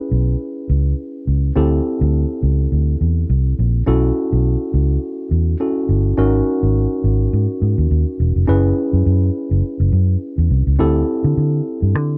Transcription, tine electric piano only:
0.00 1.52 C#4 medium
0.00 1.52 E4 medium
0.00 1.52 G#4 medium
0.00 1.56 B4 medium
1.56 3.83 C4 medium
1.56 3.83 E4 medium
1.56 3.83 G4 medium
1.56 3.83 A4 medium
3.86 5.56 C#4 medium
3.86 5.57 E4 medium
3.86 5.57 F#4 medium
3.86 5.57 A4 medium
5.60 6.16 C#4 medium
5.60 6.18 E4 soft
5.60 6.17 F#4 medium
5.60 6.18 A4 medium
6.17 8.44 C#4 medium
6.17 8.45 D#4 medium
6.17 8.45 F#4 medium
6.17 8.45 A#4 medium
8.47 10.75 C#4 medium
8.47 10.75 E4 medium
8.47 10.75 G#4 medium
8.47 10.76 B4 medium
10.79 12.18 C4 medium
10.79 12.18 E4 medium
10.79 12.18 G4 medium
10.79 12.18 A4 medium

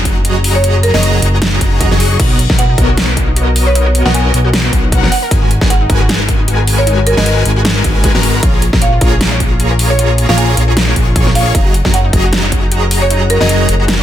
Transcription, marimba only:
0.55 0.66 C#5 medium
0.83 0.92 A#4 medium
0.94 1.33 D#5 medium
2.59 3.14 F#5 medium
3.67 3.77 C#5 medium
4.06 4.13 F#5 medium
4.14 4.45 G#5 medium
5.12 5.51 F#5 medium
5.70 6.25 F#5 medium
6.78 6.89 C#5 medium
7.07 7.15 A#4 medium
7.17 7.56 D#5 medium
8.82 9.37 F5 medium
9.90 10.01 C#5 medium
10.29 10.36 F5 medium
10.38 10.68 G#5 medium
11.35 11.59 F5 medium
11.94 12.49 F#5 medium
13.02 13.13 C#5 medium
13.30 13.39 A#4 medium
13.41 13.80 D#5 loud

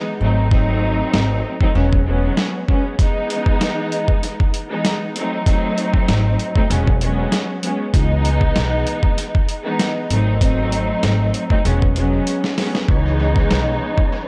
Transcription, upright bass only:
0.21 1.00 G#1 loud
1.13 1.40 G#1 loud
1.75 2.28 E1 loud
6.08 6.35 G#1 loud
6.70 7.23 E1 loud
7.94 8.47 C#2 loud
8.56 8.82 B1 loud
10.10 10.90 G#1 loud
11.03 11.30 G#1 loud
11.65 12.18 E1 loud
12.89 13.42 C#2 loud
13.50 13.77 B1 loud

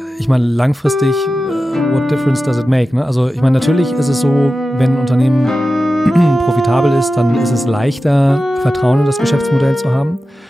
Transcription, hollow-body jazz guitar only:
0.00 1.74 G2 soft
0.00 1.74 F3 soft
0.00 1.76 B3 medium
0.00 1.74 E4 medium
1.73 5.46 C3 soft
1.73 3.58 E3 soft
1.73 3.61 D4 medium
3.60 5.46 E3 soft
3.60 5.47 B3 soft
3.60 5.47 D4 soft
5.44 7.32 A2 soft
5.44 7.33 G3 medium
5.48 7.34 C4 medium
5.48 7.34 D#4 soft
7.29 9.17 D3 soft
7.33 9.18 A#3 soft
7.33 9.19 C4 soft
9.19 10.47 G3 soft
9.19 10.47 A#3 soft
9.19 10.47 F4 soft

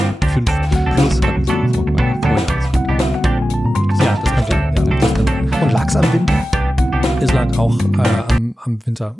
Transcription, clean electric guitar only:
0.00 0.11 F3 medium
0.10 muted clean electric guitar stroke soft
0.22 0.36 F3 medium
0.22 0.36 C4 medium
0.22 0.36 D4 medium
0.22 0.36 G4 medium
0.37 muted clean electric guitar stroke soft
0.48 0.64 F#3 medium
0.48 0.64 C4 medium
0.48 0.64 D4 medium
0.48 0.64 A4 medium
0.73 muted clean electric guitar stroke soft
0.86 0.97 C4 soft
0.86 0.97 D4 soft
0.86 0.98 A4 medium
0.98 muted clean electric guitar stroke soft
1.12 muted clean electric guitar stroke soft
1.23 1.37 F#3 medium
1.23 1.36 C4 medium
1.23 1.36 D4 medium
1.23 1.36 A4 loud
1.37 muted clean electric guitar stroke soft
1.49 1.65 F#3 medium
1.49 1.65 B3 medium
1.49 1.65 D4 medium
1.49 1.65 A4 medium
1.74 muted clean electric guitar stroke soft
1.87 muted clean electric guitar stroke soft
1.99 2.13 F#3 medium
1.99 2.12 B3 medium
1.99 2.12 D4 medium
1.99 2.12 A4 medium
2.13 muted clean electric guitar stroke soft
2.24 2.38 F#3 medium
2.24 2.37 B3 medium
2.24 2.37 D4 medium
2.24 2.37 A4 medium
2.38 muted clean electric guitar stroke soft
2.49 2.66 E3 medium
2.49 2.66 B3 medium
2.49 2.66 D4 medium
2.49 2.66 G4 medium
2.74 muted clean electric guitar stroke soft
2.89 2.99 B3 soft
2.89 2.99 D4 soft
2.89 2.99 G4 medium
3.14 muted clean electric guitar stroke soft
3.25 3.39 F3 medium
3.25 3.38 C4 medium
3.25 3.38 D4 medium
3.25 3.38 G4 medium
3.39 muted clean electric guitar stroke soft
3.75 muted clean electric guitar stroke soft
3.89 muted clean electric guitar stroke soft
4.00 4.14 F3 medium
4.00 4.14 C4 medium
4.00 4.14 D4 medium
4.00 4.14 G4 medium
4.15 muted clean electric guitar stroke soft
4.26 4.40 F3 medium
4.26 4.40 C4 medium
4.26 4.40 D4 medium
4.26 4.39 G4 medium
4.40 muted clean electric guitar stroke soft
4.52 4.68 F#3 medium
4.52 4.68 C4 medium
4.52 4.68 D4 medium
4.52 4.68 A4 medium
4.77 muted clean electric guitar stroke soft
4.91 5.01 C4 soft
4.91 5.02 D4 soft
4.91 5.01 A4 medium
5.02 muted clean electric guitar stroke soft
5.16 muted clean electric guitar stroke soft
5.27 5.41 F#3 medium
5.27 5.40 C4 medium
5.27 5.40 D4 medium
5.27 5.39 A4 loud
5.40 muted clean electric guitar stroke soft
5.52 5.68 F#3 medium
5.52 5.68 B3 medium
5.52 5.69 D4 medium
5.52 5.69 A4 medium
5.77 muted clean electric guitar stroke soft
5.91 muted clean electric guitar stroke soft
6.02 6.17 F#3 medium
6.02 6.16 B3 medium
6.02 6.16 D4 medium
6.02 6.15 A4 medium
6.16 muted clean electric guitar stroke soft
6.28 6.42 F#3 medium
6.28 6.41 B3 medium
6.28 6.41 D4 medium
6.28 6.40 A4 medium
6.42 muted clean electric guitar stroke soft
6.53 6.69 E3 medium
6.53 6.70 B3 medium
6.53 6.70 D4 medium
6.53 6.70 G4 medium
6.78 muted clean electric guitar stroke soft
6.93 7.03 B3 soft
6.93 7.03 D4 soft
6.93 7.03 G4 medium
7.17 muted clean electric guitar stroke soft
7.29 7.43 F3 medium
7.29 7.42 C4 medium
7.29 7.42 D4 loud
7.29 7.42 G4 medium
7.80 muted clean electric guitar stroke soft
7.94 muted clean electric guitar stroke soft
8.05 8.19 F3 loud
8.05 8.19 C4 loud
8.05 8.19 D4 loud
8.05 8.18 G4 loud
8.20 muted clean electric guitar stroke soft
8.30 8.38 F3 medium
8.30 8.38 C4 medium
8.30 8.38 D4 medium
8.30 8.38 G4 medium

